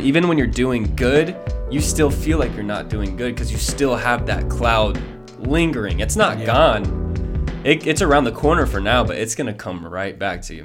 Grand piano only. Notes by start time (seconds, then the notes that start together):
Already playing: B2 A3 C#4 D4 F#4
1.16 C#5 E5
1.35 B4 D5
1.47 B4
1.67 F#4 A4
1.76 E2 G3 B3 D4
1.81 F#4
3.67 G4 B4
3.86 A4 C#5
4.00 B4 D5
4.19 G4 B4
4.28 B2 A3 C#4 D4
4.32 F#4
6.21 C#5 E5
6.40 B4 D5
6.53 B4
6.72 F#4 A4
6.82 E2 G3 B3 D4
6.86 F#4
8.72 G4 B4
8.92 A4 C#5
9.05 B4 D5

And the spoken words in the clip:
Even when you're doing good you still feel like you're not doing good because you still have that cloud lingering. It's not Yeah. gone. It, it's around the corner for now but it's gonna come right back to you